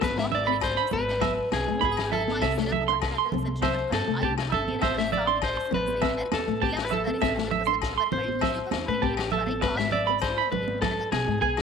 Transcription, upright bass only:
0.03 0.75 G#1 medium
0.92 1.40 G#1 medium
1.52 1.64 B1 medium
1.68 1.79 G#2 medium
1.82 2.42 G#1 medium
2.42 3.14 C2 medium
3.32 3.80 C2 medium
3.91 4.04 G2 medium
4.08 4.19 C3 medium
4.23 4.51 C2 medium
4.52 4.66 G1 medium
4.68 4.82 A1 medium
4.83 5.55 A1 medium
5.72 6.20 A1 medium
6.32 6.45 E2 medium
6.48 6.59 A2 medium
6.62 7.10 A1 medium
7.23 7.95 A1 medium
8.12 8.60 A1 medium
8.72 8.85 E2 medium
8.88 8.99 A2 medium
9.03 9.64 A1 medium
9.63 10.35 G#1 medium
10.52 11.00 G#1 medium
11.12 11.24 B1 medium
11.28 11.39 G#2 medium
11.43 11.61 B1 medium

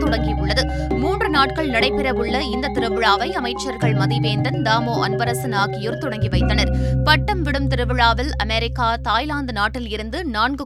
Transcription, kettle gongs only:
0.00 3.81 C2 medium
0.00 0.87 C4 medium
0.91 0.99 C#4 soft
1.80 4.92 G#4 medium
2.77 2.85 C#4 soft
3.82 7.49 C3 medium
4.96 5.04 C#4 soft
6.33 10.01 C2 medium

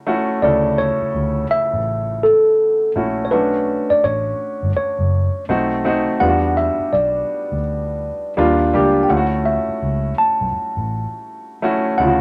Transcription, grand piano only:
0.07 0.40 A3 medium
0.07 0.40 C#4 medium
0.07 0.40 E4 medium
0.07 0.40 F#4 medium
0.43 1.77 C#3 medium
0.43 1.77 A3 medium
0.43 1.77 E4 medium
0.43 1.78 A4 medium
2.96 3.29 A3 medium
2.96 3.29 C#4 medium
2.96 3.29 E4 medium
2.96 3.30 F#4 medium
3.31 4.66 A3 medium
3.31 4.66 C#4 medium
3.31 4.66 D4 medium
3.31 4.67 F#4 medium
5.49 5.82 A3 medium
5.49 5.82 C4 medium
5.49 5.82 D#4 medium
5.49 5.83 F#4 medium
5.84 6.18 A3 medium
5.84 6.18 C4 medium
5.84 6.19 D#4 medium
5.84 6.19 F#4 medium
6.20 7.55 G3 medium
6.20 7.55 B3 medium
6.20 7.55 D4 medium
6.20 6.29 F4 medium
6.28 7.59 F#4 medium
8.37 8.71 G3 medium
8.37 8.71 A#3 medium
8.37 8.71 D4 medium
8.37 8.71 F4 medium
8.74 9.07 G3 medium
8.74 9.07 A#3 medium
8.74 9.07 D4 medium
8.74 9.08 G4 medium
9.09 10.44 A3 medium
9.09 10.44 C#4 medium
9.09 10.44 E4 medium
9.09 9.18 F4 medium
9.17 10.48 F#4 medium
11.62 11.96 A3 medium
11.62 11.96 C#4 medium
11.62 11.97 E4 medium
11.62 11.97 F#4 medium
11.99 12.21 C#3 medium
11.99 12.21 A3 medium
11.99 12.21 E4 medium
11.99 12.08 F4 medium
12.07 12.21 F#4 medium

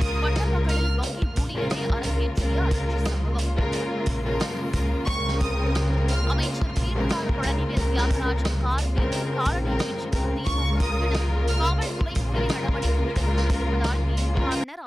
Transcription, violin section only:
0.02 0.32 D#6 medium
0.70 0.87 F6 medium
5.07 5.37 C#6 loud
5.41 5.71 D#6 medium
6.09 6.27 F6 medium
10.46 10.77 C#6 loud
10.81 11.11 D#6 medium
11.48 11.66 F6 medium

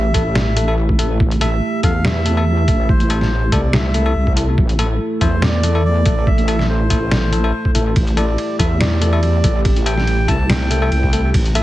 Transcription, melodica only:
0.00 0.73 E5 medium
1.41 1.80 E5 loud
1.84 2.05 F5 loud
2.04 2.92 E5 loud
2.89 3.54 C5 medium
3.52 3.74 D5 medium
3.73 4.33 E5 medium
5.21 5.43 C5 medium
5.42 5.84 D5 loud
5.85 6.29 D5 loud
6.27 6.66 E5 loud
6.70 7.71 C5 medium
8.17 8.56 D5 loud
8.59 8.79 E5 loud
8.80 9.61 D5 medium
9.86 10.30 G5 loud
10.28 10.50 A5 loud
10.49 11.30 G5 loud
11.55 11.62 E5 loud

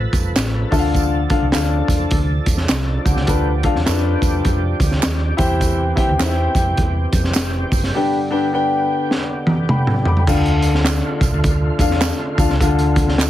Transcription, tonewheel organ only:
0.00 5.35 F3 medium
0.00 3.01 A4 medium
0.00 0.70 B4 medium
0.73 5.35 D4 medium
3.05 10.23 G4 medium
5.38 7.92 E3 medium
5.38 7.92 C4 medium
7.93 10.24 D3 medium
7.93 10.24 B3 medium
10.28 13.29 D3 medium
10.28 13.29 A3 medium
10.28 13.29 F4 medium

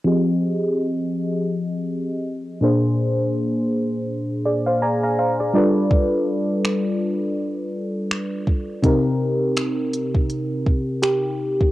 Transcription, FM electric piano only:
0.05 2.57 F3 medium
0.05 2.58 C4 medium
0.05 2.58 G4 medium
0.05 2.58 G#4 medium
0.05 2.59 D#5 medium
2.61 5.50 A#2 medium
2.61 5.50 A#3 medium
2.61 5.51 D4 medium
2.61 4.42 G#4 medium
2.61 4.42 C5 medium
4.45 4.65 G#4 soft
4.45 4.65 D5 medium
4.66 4.81 C5 medium
4.66 4.81 F5 medium
4.82 5.02 D5 medium
4.82 5.02 G#5 medium
4.82 5.02 A#5 medium
5.03 5.18 F5 medium
5.03 5.18 A#5 medium
5.19 5.39 C5 medium
5.19 5.39 F5 medium
5.40 5.75 G#4 soft
5.40 5.54 D5 medium
5.54 8.43 G3 medium
5.54 8.43 D4 medium
5.54 8.44 F4 medium
5.54 8.44 A4 medium
5.54 8.44 B4 medium
5.54 5.89 D5 medium
8.82 11.72 C3 medium
8.82 11.72 C4 medium
8.82 11.72 D#4 medium
8.82 11.01 G4 medium
8.82 11.72 A#4 medium
11.02 11.72 G4 medium

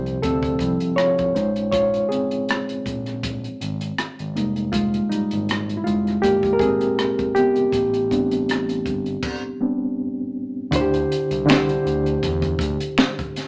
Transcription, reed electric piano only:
0.00 1.32 C3 soft
0.00 0.60 F3 soft
0.00 0.60 G3 soft
0.00 0.24 C4 medium
0.00 0.62 E4 medium
0.00 1.37 G4 medium
0.00 0.25 C5 medium
0.22 0.60 C4 medium
0.22 0.94 A4 medium
0.61 0.94 F3 soft
0.61 0.94 G3 soft
0.61 0.95 C4 soft
0.61 0.95 E4 medium
0.96 1.69 F4 medium
0.96 1.70 C#5 medium
1.35 4.31 G#3 medium
1.35 4.31 C#4 soft
1.35 4.32 D#4 medium
1.35 4.31 C5 soft
1.71 2.08 F4 medium
1.71 2.11 C#5 medium
2.09 4.32 C4 medium
2.09 4.30 G#4 medium
4.35 4.86 G3 medium
4.35 4.72 G#3 soft
4.35 4.87 A#3 soft
4.35 4.87 D#4 medium
4.72 5.08 G#3 medium
4.72 5.11 F4 medium
5.09 5.75 G3 medium
5.09 5.80 D#4 medium
5.77 5.84 E4 medium
5.84 6.21 G#3 medium
5.84 6.23 F4 medium
6.22 6.52 A#3 medium
6.22 6.54 G4 loud
6.53 6.60 A#4 medium
6.60 7.32 C4 medium
6.60 7.37 G#4 loud
7.35 8.10 B3 medium
7.35 9.94 G4 medium
8.11 9.19 G3 soft
8.11 9.19 B3 soft
8.11 9.19 C4 soft
8.11 9.20 D4 medium
9.61 9.94 G3 soft
9.61 9.94 B3 soft
9.61 9.94 C4 soft
9.61 9.95 D4 soft
10.71 11.42 D3 medium
10.71 11.43 D4 medium
10.71 11.43 E4 medium
10.71 10.81 F#4 medium
10.76 11.45 C5 medium
10.81 11.47 G4 medium
11.46 12.88 D3 medium
11.46 12.88 D4 medium
11.46 12.89 E4 medium
11.46 12.89 G4 medium
11.50 12.90 C5 loud

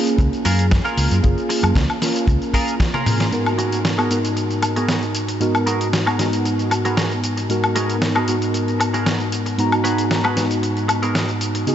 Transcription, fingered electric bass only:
0.18 0.28 C#2 loud
0.45 0.78 F#2 loud
0.97 1.07 C#2 medium
1.11 1.19 F#2 medium
1.24 1.33 F#1 loud
1.63 1.71 F#2 medium
1.76 1.85 C#2 medium
2.27 2.37 C#2 medium

